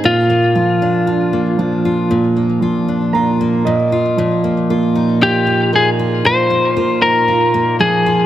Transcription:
<<
  \new Staff \with { instrumentName = "Lead electric guitar" } { \time 4/4 \key bes \mixolydian \tempo 4 = 58 f'2 r2 | r4 g'8 aes'8 c''8. bes'8. aes'8 | }
  \new Staff \with { instrumentName = "Steel-string acoustic guitar" } { \time 4/4 \key bes \mixolydian bes,16 bes16 f'16 d'16 f'16 bes16 d'16 f'16 bes,16 bes16 f'16 d'16 f'16 bes16 bes,16 f'16 | bes,16 bes16 f'16 ees'8 bes16 ees'16 f'16 bes,16 bes16 f'16 ees'16 f'16 bes16 ees'16 f'16 | }
  \new Staff \with { instrumentName = "Grand piano" } { \clef bass \time 4/4 \key bes \mixolydian bes,8 f8 d'8 f8 bes,8 f8 <bes, bes''>8 <bes, ees''>8 | f8 bes8 f'8 bes8 f'8 bes8 f'8 f8 | }
>>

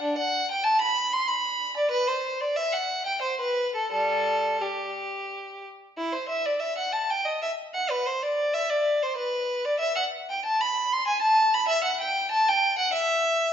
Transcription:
\new Staff \with { instrumentName = "Violin" } { \time 3/4 \key g \major \tempo 4 = 94 d'16 fis''8 g''16 a''16 b''8 c'''16 b''8. d''16 | b'16 c''8 d''16 e''16 fis''8 g''16 c''16 b'8 a'16 | <g a'>4 g'4. r8 | \key e \minor e'16 c''16 e''16 d''16 e''16 fis''16 a''16 g''16 dis''16 e''8 fis''16 |
b'16 c''16 d''8 e''16 d''8 c''16 b'8. d''16 | e''16 fis''8 g''16 a''16 b''8 c'''16 gis''16 a''8 b''16 | e''16 fis''16 g''8 a''16 g''8 fis''16 e''4 | }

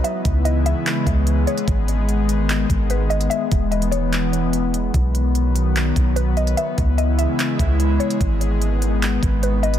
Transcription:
<<
  \new Staff \with { instrumentName = "Synth pluck" } { \time 4/4 \key cis \dorian \tempo 4 = 147 e''4 dis''8 e''8 r4. cis''8 | r2. b'8 dis''8 | e''4 dis''8 cis''8 r2 | r2. b'8 dis''8 |
e''4 dis''8 e''8 r4. cis''8 | r2. b'8 dis''8 | }
  \new Staff \with { instrumentName = "Analog synth pad" } { \clef bass \time 4/4 \key cis \dorian << { <cis e gis e'>1 | dis1 | <e b>1 | <dis b>1 |
<cis e gis e'>1 | <dis b>1 | } \\ { b1~ | b1 | r1 | fis1 |
r1 | r1 | } >> }
  \new Staff \with { instrumentName = "808-style bass" } { \clef bass \time 4/4 \key cis \dorian r8 cis,4~ cis,16 r8. cis,4 r8 | gis,,2~ gis,,8 gis,,4. | r8 e,,2.~ e,,8 | b,,2~ b,,8 b,,4. |
r8 cis,4~ cis,16 r8. cis,4 r8 | gis,,2~ gis,,8 gis,,4. | }
  \new DrumStaff \with { instrumentName = "Drums" } \drummode { \time 4/4 hh8 <hh bd>8 hh8 hh8 <hc hh>8 <hh bd>8 hh8 hh16 hh16 | <hh bd>8 hh8 hh8 hh8 <hc hh>8 <hh bd>8 hh8 hh16 hh16 | hh8 <hh bd>8 hh16 hh16 hh8 <hc hh>8 hh8 hh8 hh8 | <hh bd>8 hh8 hh8 hh8 <hc hh>8 <hh bd>8 hh8 hh16 hh16 |
hh8 <hh bd>8 hh8 hh8 <hc hh>8 <hh bd>8 hh8 hh16 hh16 | <hh bd>8 hh8 hh8 hh8 <hc hh>8 <hh bd>8 hh8 hh16 hh16 | }
>>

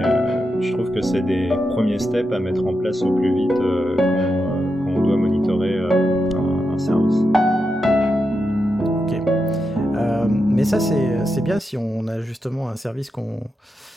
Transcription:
<<
  \new Staff \with { instrumentName = "Felt piano" } { \time 4/4 \key fis \minor \tempo 4 = 62 e''4. d''4. r8 b'8 | cis''2 cis''4. fis''8 | e''4. cis''4. r4 | }
  \new Staff \with { instrumentName = "Felt piano" } { \clef bass \time 4/4 \key fis \minor b,8 fis8 <fis b cis'>8 b8 b,8 fis8 <fis b cis'>8 b8 | fis,8 cis8 <fis a e'>8 fis8 fis,8 cis8 <fis a e'>8 fis8 | cis,8 gis,8 <e gis e'>8 e8 cis,8 gis,8 <e gis e'>8 e8 | }
>>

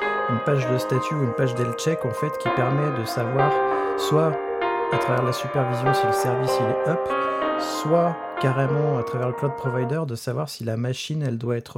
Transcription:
\new Staff \with { instrumentName = "Grand piano" } { \time 4/4 \key bes \dorian \tempo 4 = 97 << { <aes,, aes,>16 c''16 ees'''16 c''16 ees''16 c''16 c'''16 c''16 ees16 c''16 ees'''16 c''16 ees''16 c''16 c'''16 c''16 | <a,, a,>16 c''16 ees'''16 c''16 f''16 c''16 c'''16 c''16 bes,,16 bes'16 des'''16 bes'16 f''16 bes'16 bes''16 bes'16 | b,,16 d''16 d'''16 d''16 g''16 d''16 d'''16 d''16 c,16 ees''16 c'''16 ees''16 g''16 ees''16 ees'''16 ees''16 | <f,, f,>16 f''16 c'''16 f''16 aes''16 f''16 f'''16 f''16 des,16 f''16 des'''16 f''16 bes''16 f''16 f'''16 f''16 | } \\ { aes'4 ees'4 r2 | f'4. g'2 f'8 | f'4. g'4 c'4 des'8 | ees'4. f'8 bes4. bes8 | } >> }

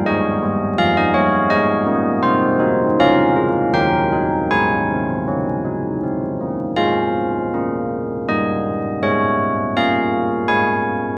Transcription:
<<
  \new Staff \with { instrumentName = "Church bells" } { \time 3/4 \key aes \major \tempo 4 = 81 << { ees''4 f''16 ees''16 des''8 ees''4 | c''4 f''4 g''4 | aes''2~ aes''8 r8 | f''2 ees''4 |
des''4 f''4 aes''4 | } \\ { des''2. | r4 bes'4 bes'4 | c''2. | c''2. |
r2. | } >> }
  \new Staff \with { instrumentName = "Church bells" } { \time 3/4 \key aes \major aes8 g8 f8 g8 aes8 bes8 | c'8 ees'8 des'8 f'8 ees8 ees'8 | aes8 c'8 des'8 ees'8 c'8 bes8 | aes4 bes4 g4 |
aes4 bes4 aes4 | }
>>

